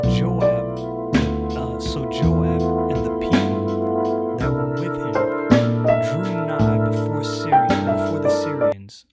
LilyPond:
<<
  \new Staff \with { instrumentName = "Upright piano" } { \time 12/8 \key g \mixolydian \tempo 4. = 55 d''8 d''8 r1 r4 | r4 c''8 d''8 <ees'' e''>2~ <ees'' e''>16 g''8 e''8 d''8 d''16 | }
  \new Staff \with { instrumentName = "Tonewheel organ" } { \time 12/8 \key g \mixolydian <a b e' f'>1. | <d' e' a' bes'>1. | }
  \new Staff \with { instrumentName = "Fingered electric bass" } { \clef bass \time 12/8 \key g \mixolydian b,,4. d,4. e,4. g,4. | c4. bes,4. a,4. g,4. | }
  \new DrumStaff \with { instrumentName = "Drums" } \drummode { \time 12/8 <hh bd>8 hh8 hh8 <hh sn>8 hh8 <hh bd>8 <hh bd>8 hh8 <hh bd>8 <hh sn>8 hh8 hh8 | <hh bd>8 hh8 hh8 <hh sn>8 hh8 <hh sn>8 <hh bd>8 hh8 hh8 <hh sn>8 hh8 hh8 | }
>>